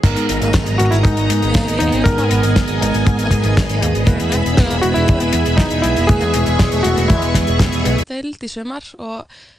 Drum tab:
CC |x---------------|----------------|----------------|----------------|
HH |xxxxxxxxxxxxxxxx|xxxxxxxxxxxxxxxx|xxxxxxxxxxxxxxxx|xxxxxxxxxxxxxxxx|
SD |----o-------o---|----o-------o---|----o-------o---|----o-----o-o---|
BD |o---o---o---o---|o---o---o-o-o---|o---o---o---o---|o---o---o-o-o---|